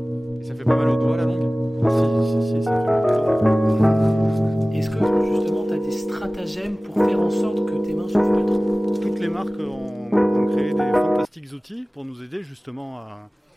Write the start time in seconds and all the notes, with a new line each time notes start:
Already playing: B2 B3 D#4 A#4 C#5
0.66 B2 B3 D#4 A#4
0.71 C#5
1.82 A#2 A#3 E4 G#4
1.87 C#5
2.66 A#4 F#5
2.88 G#4 E5
3.04 F#4 D#5
3.28 E4 C#5
3.41 A2 A3 D#4 G4
3.46 C#5
3.79 A2 D#3 A3 G4
3.84 E5
5.00 G#3 D#4 F#4 A#4
5.05 B4
6.96 G#3 D#4 F#4 A#4
7.01 B4
8.15 G#3 D#4 F#4 A#4
8.20 B4
10.12 G#3 D#4 F#4 A#4
10.17 B4
10.79 A#4 F#5
10.94 D#4 F#4 B4 D#5
11.19 D#4 B4